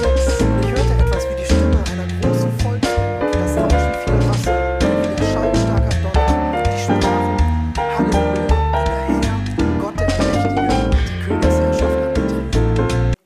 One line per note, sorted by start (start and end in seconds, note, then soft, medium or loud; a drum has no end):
0.03 0.38 C2 medium
0.03 0.26 C5 medium
0.03 kick soft
0.03 ride medium
0.16 snare soft
0.27 0.39 A#4 medium
0.27 snare soft
0.39 0.75 A1 medium
0.39 0.60 D#3 medium
0.39 0.60 G3 medium
0.39 0.60 A3 medium
0.39 0.60 C4 medium
0.39 0.63 A4 medium
0.39 kick soft
0.39 hi-hat pedal medium
0.39 ride medium
0.62 0.76 G4 medium
0.62 ride soft
0.76 1.11 A#1 medium
0.76 1.00 A4 medium
0.76 kick soft
0.76 snare soft
0.76 ride medium
0.99 1.13 A#4 medium
0.99 kick soft
1.13 1.48 C2 medium
1.13 1.48 C5 medium
1.13 kick soft
1.13 ride medium
1.49 1.85 D#2 medium
1.49 1.70 D#3 medium
1.49 1.70 G3 medium
1.49 1.71 A3 medium
1.49 1.71 C4 medium
1.49 kick soft
1.49 snare soft
1.49 hi-hat pedal medium
1.49 ride medium
1.73 kick medium
1.73 ride soft
1.86 2.21 F2 medium
1.86 kick soft
1.86 hi-hat pedal medium
1.86 ride medium
2.09 ride soft
2.22 2.58 A#2 medium
2.22 2.44 D3 medium
2.22 2.44 F3 medium
2.22 2.44 G#3 medium
2.22 2.44 C4 medium
2.22 kick soft
2.22 ride soft
2.59 2.81 G#2 medium
2.59 kick soft
2.59 hi-hat pedal medium
2.59 ride medium
2.83 3.17 F4 medium
2.83 3.17 A#4 medium
2.83 3.18 D5 medium
2.83 3.17 F5 medium
2.83 muted upright bass stroke soft
2.83 snare medium
2.83 ride medium
2.97 3.18 G2 medium
3.20 3.55 D4 medium
3.20 3.54 G#4 medium
3.20 3.54 B4 medium
3.20 3.54 D5 medium
3.20 muted upright bass stroke soft
3.33 3.46 F2 medium
3.33 kick soft
3.33 ride medium
3.46 3.57 D2 medium
3.56 3.69 B1 medium
3.56 3.68 D3 medium
3.56 3.68 F3 medium
3.56 3.69 G#3 medium
3.56 3.69 C#4 medium
3.56 3.70 E4 medium
3.56 3.70 E5 medium
3.70 3.91 D2 medium
3.70 4.27 F4 medium
3.70 4.27 B4 medium
3.70 4.27 D5 medium
3.70 4.27 F5 medium
3.70 kick soft
3.70 hi-hat pedal soft
3.70 ride medium
3.94 muted upright bass stroke soft
3.94 ride soft
4.06 4.42 A#1 medium
4.06 4.27 D3 medium
4.06 4.27 F3 medium
4.06 4.28 G#3 medium
4.06 4.28 C#4 medium
4.06 kick soft
4.06 ride soft
4.20 snare soft
4.32 snare soft
4.43 4.79 C2 medium
4.43 4.79 F4 medium
4.43 4.79 A4 medium
4.43 4.79 C5 medium
4.43 4.79 F5 medium
4.43 kick soft
4.43 ride medium
4.80 5.16 F1 medium
4.80 5.01 D#3 medium
4.80 5.02 G3 medium
4.80 5.02 A3 medium
4.80 5.02 C4 medium
4.80 5.17 D4 medium
4.80 5.16 D5 medium
4.80 kick soft
4.80 hi-hat pedal medium
4.80 ride medium
5.04 ride soft
5.17 5.53 G1 medium
5.17 5.41 D#4 medium
5.17 5.42 A4 medium
5.17 5.41 C5 medium
5.17 5.41 D#5 medium
5.17 kick soft
5.17 ride medium
5.43 5.89 E4 medium
5.43 5.89 A4 medium
5.43 5.88 C5 medium
5.43 5.88 E5 medium
5.53 5.89 A1 medium
5.53 5.74 E3 medium
5.53 5.75 G3 medium
5.53 5.75 A3 medium
5.53 5.75 C4 medium
5.53 kick soft
5.53 snare soft
5.53 ride medium
5.77 kick medium
5.91 6.13 E2 medium
5.91 kick soft
5.91 hi-hat pedal medium
5.91 ride medium
6.14 6.49 A4 medium
6.14 6.49 D5 medium
6.14 6.49 F#5 medium
6.14 6.49 A5 medium
6.14 muted upright bass stroke soft
6.14 kick medium
6.14 ride medium
6.27 6.63 D2 medium
6.27 6.48 F#3 medium
6.27 6.49 A3 medium
6.27 6.49 C4 medium
6.27 6.49 D4 medium
6.27 hi-hat pedal medium
6.53 6.86 F4 medium
6.53 6.86 A#4 medium
6.53 6.86 D5 medium
6.53 6.86 F5 medium
6.65 7.00 G2 medium
6.65 kick soft
6.65 ride medium
6.88 7.35 F3 medium
6.88 7.35 G3 medium
6.88 7.36 A#3 medium
6.88 7.36 D4 medium
6.88 7.02 G4 medium
6.88 7.02 A#4 medium
6.88 7.02 D5 medium
6.88 7.02 G5 medium
7.01 7.37 F2 medium
7.01 7.59 A#4 medium
7.01 7.59 F5 medium
7.01 7.59 G5 medium
7.01 7.59 A#5 medium
7.01 kick soft
7.01 hi-hat pedal medium
7.01 ride medium
7.38 7.74 D#2 medium
7.38 kick soft
7.38 ride medium
7.75 8.11 D2 medium
7.75 8.11 A#4 medium
7.75 8.10 F5 medium
7.75 8.11 G5 medium
7.75 8.10 A#5 medium
7.75 kick soft
7.75 ride medium
7.98 8.46 F3 medium
7.98 8.46 G3 medium
7.98 8.46 A#3 medium
7.98 8.46 D4 medium
8.12 8.47 D#2 medium
8.12 8.47 G4 medium
8.12 8.47 A#4 medium
8.12 8.47 D5 medium
8.12 8.47 G5 medium
8.12 kick soft
8.12 hi-hat pedal medium
8.12 ride medium
8.36 ride soft
8.49 8.84 D2 medium
8.49 8.72 A4 medium
8.49 8.72 A5 medium
8.49 kick soft
8.49 ride medium
8.73 9.19 A#4 medium
8.73 9.19 E5 medium
8.73 9.19 G5 medium
8.73 9.19 A#5 medium
8.86 9.21 C2 medium
8.86 kick soft
8.86 ride medium
9.08 9.20 E3 medium
9.08 9.20 G3 medium
9.08 9.21 A#3 medium
9.08 9.21 D4 medium
9.22 9.58 G1 medium
9.22 kick soft
9.22 hi-hat pedal medium
9.22 ride medium
9.46 ride soft
9.58 9.80 E1 medium
9.58 9.79 E3 medium
9.58 9.79 G3 medium
9.58 9.79 A#3 medium
9.58 9.80 D4 medium
9.58 kick soft
9.58 ride medium
9.82 muted upright bass stroke soft
9.95 10.31 F1 medium
9.95 10.19 D#5 medium
10.08 snare medium
10.18 10.31 D#3 medium
10.18 10.31 G3 medium
10.18 10.31 A3 medium
10.18 10.31 C4 medium
10.18 10.32 D5 medium
10.18 snare medium
10.32 10.68 G1 medium
10.32 10.56 F5 medium
10.32 hi-hat pedal medium
10.32 high tom medium
10.45 high tom medium
10.57 10.69 F#5 medium
10.57 high tom medium
10.68 11.04 A1 medium
10.68 10.89 D#3 medium
10.68 10.90 G3 medium
10.68 10.90 A3 medium
10.68 10.90 C4 medium
10.68 10.85 G5 medium
10.68 snare medium
10.92 kick medium
10.92 crash medium
11.06 11.41 F2 medium
11.06 kick soft
11.30 11.41 A3 medium
11.30 11.43 D#4 medium
11.30 11.43 F4 medium
11.30 11.43 A4 medium
11.42 11.78 D#2 medium
11.42 11.97 D#3 medium
11.42 11.98 G3 medium
11.42 11.98 A3 medium
11.42 11.81 C4 medium
11.42 11.78 F4 medium
11.42 11.78 A4 medium
11.42 11.78 C5 medium
11.42 kick soft
11.42 hi-hat pedal medium
11.42 ride medium
11.79 12.15 D2 medium
11.79 12.15 C4 medium
11.79 12.15 F4 medium
11.79 12.15 A4 medium
11.79 12.15 C5 medium
11.79 kick soft
11.79 ride medium
12.15 12.52 C2 medium
12.15 12.37 D#3 medium
12.15 12.37 G3 medium
12.15 12.37 A3 medium
12.15 12.37 C4 medium
12.15 kick soft
12.15 ride medium
12.53 12.88 A1 medium
12.53 12.76 A3 medium
12.53 12.76 D#4 medium
12.53 12.76 F4 soft
12.53 12.76 A4 medium
12.53 kick soft
12.53 hi-hat pedal medium
12.53 ride medium
12.76 13.12 C4 medium
12.76 13.12 F4 medium
12.76 13.12 A4 medium
12.76 13.12 C5 medium
12.76 ride soft
12.89 13.14 A#1 medium
12.89 kick soft
12.89 hi-hat pedal soft
12.89 ride medium